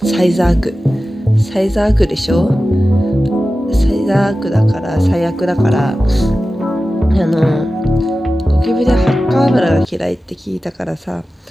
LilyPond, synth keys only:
\new Staff \with { instrumentName = "Synth keys" } { \time 4/4 \key a \major \tempo 4 = 73 <gis b cis' e'>2~ <gis b cis' e'>8. <gis b cis' fis'>16 r8 <gis b cis' e'>8 | <gis b cis' e'>2~ <gis b cis' e'>8. <gis b cis' fis'>16 r8 <fis a cis' e'>8 | <fis a cis' e'>2~ <fis a cis' e'>8. <fis a cis' fis'>16 r8 <fis a cis' e'>8 | }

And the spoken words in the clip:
最ザー悪。最ザー悪でしょ？最悪だから最悪だからあのゴキブリは発火油が嫌いって聞いたからさ